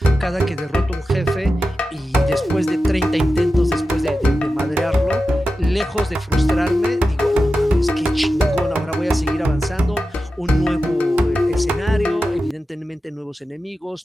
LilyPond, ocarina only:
\new Staff \with { instrumentName = "Ocarina" } { \time 12/8 \key ees \dorian \tempo 4. = 115 r1. | des''4 ees'4. ees'4 f'8 f'8 ees'8 ees'8 des''8 | ees'4. des''2 r2 r8 | ees'4 f'4 r8 aes'4 aes'8 f'8 ees'4. |
des''4 r8 ees'2 r2 r8 | ees'4 f'4. f'8 f'8 aes'8 aes'8 f'8 f'8 ees'8 | }